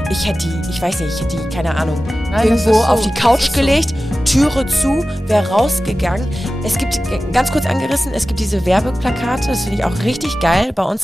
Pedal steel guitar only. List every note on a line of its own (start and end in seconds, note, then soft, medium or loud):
0.06 0.27 G#5 loud
0.28 0.35 G#5 medium
0.36 0.95 F#5 loud
0.94 1.48 C#5 medium
2.10 2.39 F#5 loud
2.39 2.69 D#5 loud
2.68 3.27 G#5 loud
3.27 4.10 F#5 medium
4.43 4.73 F#5 loud
4.73 5.01 D#5 loud
5.02 5.10 D#5 loud
5.31 5.84 C#5 medium
6.76 7.03 F5 medium
7.06 7.13 D#5 medium
7.35 7.64 F5 medium
7.64 8.18 A#5 loud
9.09 9.37 F5 loud
9.38 9.66 G#5 loud
9.66 10.21 F#5 loud
10.25 10.63 D5 medium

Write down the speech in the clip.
ich hätte die, ich weiß nicht, ich hätte die, keine Ahnung, Nein, irgendwo so, auf die Couch gelegt, so. Türe zu, wäre rausgegangen. Es gibt, ganz kurz angerissen, es gibt diese Werbeplakate, das finde ich auch richtig geil bei uns